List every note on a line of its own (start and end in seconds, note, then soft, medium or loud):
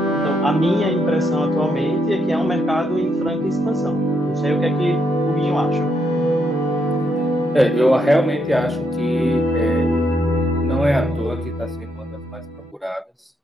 0.00 0.51 G3 medium
0.00 8.48 G3 medium
0.00 8.36 B3 medium
0.00 8.37 D4 medium
0.00 8.37 E4 medium
0.00 0.60 G4 medium
0.00 8.40 G4 medium
0.55 0.84 F3 medium
0.55 8.43 B4 medium
0.87 2.70 E3 medium
3.37 5.90 D3 medium
5.89 6.53 E3 loud
6.52 7.14 D3 medium
7.12 8.05 E3 medium
8.36 11.45 E2 medium
8.36 11.45 E3 medium
8.36 11.46 B3 medium
8.56 11.64 D4 medium
8.75 11.84 E4 medium
8.94 12.02 G4 medium